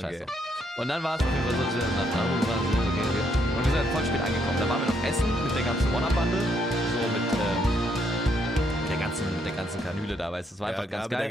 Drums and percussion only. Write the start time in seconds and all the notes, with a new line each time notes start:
1.20 kick, crash
1.50 crash
1.81 crash
2.11 crash
2.42 snare, crash
2.73 kick, crash
3.03 crash
3.33 kick, crash
3.64 kick, crash
3.95 crash
4.26 crash
4.57 crash
4.88 snare, crash
5.19 kick, crash
5.49 crash
5.80 kick, crash
6.10 kick, crash
6.40 crash
6.71 crash
7.02 crash
7.33 snare, crash
7.64 kick, crash
7.95 crash
8.26 kick, crash
8.56 kick, crash
8.87 crash
9.18 crash
9.49 crash
9.79 snare, crash
10.10 kick, crash
10.41 crash
10.70 kick, crash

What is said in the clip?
Scheiß okay. drauf. Und dann war es auf jeden Fall so, dass wir nach Hamburg gefahren sind. Okay, okay. Und wir sind halt voll spät angekommen. Da waren wir noch essen mit der ganzen One-Up-Bande. So mit, ähm, mit der ganzen, mit der ganzen Kanüle da, weißt du. Es war Ja, einfach ganz mit der geil.